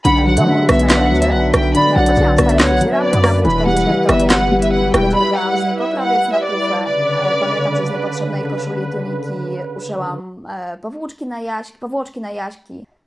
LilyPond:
<<
  \new Staff \with { instrumentName = "Violin section" } { \time 4/4 \key b \minor \tempo 4 = 141 b''8 fis''4 e''8 fis''8. e''16 fis''8 g''8 | b''8 fis''4 e''8 fis''8. e''16 d''4 | b''8 fis''4 e''8 fis''8. e''16 fis''8 g''8 | b''8 fis''4 e''8 fis''8. e''16 d''4 |
d''2. r4 | r1 | }
  \new Staff \with { instrumentName = "Flute" } { \time 4/4 \key b \minor fis''4 e''2. | d''2 cis''4 r4 | r1 | r1 |
r1 | r1 | }
  \new Staff \with { instrumentName = "Analog synth pad" } { \time 4/4 \key b \minor << { b'1~ | b'1~ | b'1~ | b'1 |
<cis d b'>1~ | <cis d b'>1 | } \\ { <d d'>1~ | <d d'>1 | <g e'>1~ | <g e'>1 |
r1 | r1 | } >> }
  \new Staff \with { instrumentName = "Grand piano" } { \clef bass \time 4/4 \key b \minor d8 fis8 d8 b4 fis4. | d8 fis8 d8 b4 fis4. | e8 g8 e8 b4 g4.~ | g4 r2. |
r1 | r1 | }
  \new Staff \with { instrumentName = "808-style bass" } { \clef bass \time 4/4 \key b \minor b,,8. fis16 r8 b,,4 d,8 b,,8 b,,8 | r8 b,,8 b,,8 b,,8 d,16 b,,16 r8. fis,8. | e,,4 r8 g,,2 e,,8 | r1 |
r1 | r1 | }
  \new DrumStaff \with { instrumentName = "Drums" } \drummode { \time 4/4 hh8. hh16 r8 <hh ss>16 hh16 <hc hh sn>8. hh16 r8 <hh ss>8 | hh8. hh16 r8 <hh ss>16 hh16 <hc hh sn>8 hh8 r16 hh16 <hho ss>8 | hh8. hh16 r8 <hh ss>16 hh16 <hc hh sn>8. hh16 r8 <hh ss>8 | r4 r4 r4 r4 |
r4 r4 r4 r4 | r4 r4 r4 r4 | }
>>